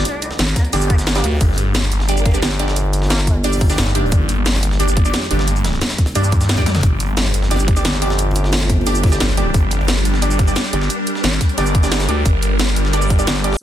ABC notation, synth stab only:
X:1
M:4/4
L:1/16
Q:1/4=177
K:Gm
V:1 name="Synth stab"
z8 [DGd]2 z3 [DGd] z2 | z8 [DGd]2 z [DGd]2 z [DGd] z | z8 [DGd]2 z [DGd]2 z [DGd] z | z8 [DGd]2 z [DGd]2 z [DGd] z |
z8 [DGd]2 z3 [DGd] z2 | z8 [DGd]2 z [DGd]2 z [DGd] z | z8 [DGd]2 z [DGd]2 z [DGd] z | z8 [DGd]2 z [DGd]2 z [DGd] z |
z8 [DGd]2 z [DGd]2 z [DGd] z | z8 [DGd]2 z [DGd]2 z [DGd] z |]